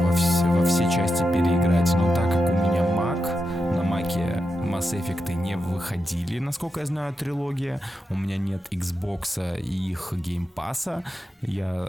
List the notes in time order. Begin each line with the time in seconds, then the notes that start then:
Already playing: F2 F3 C4 C5 F5
2.15 G3
4.27 G#3